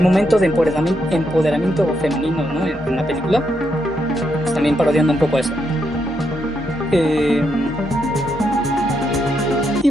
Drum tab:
SH |----------------|----------------|----------------|----------------|
T1 |----------------|----------------|----------------|----------------|

SH |xxxxxxxxxxxxxxxx|
T1 |o---o-----------|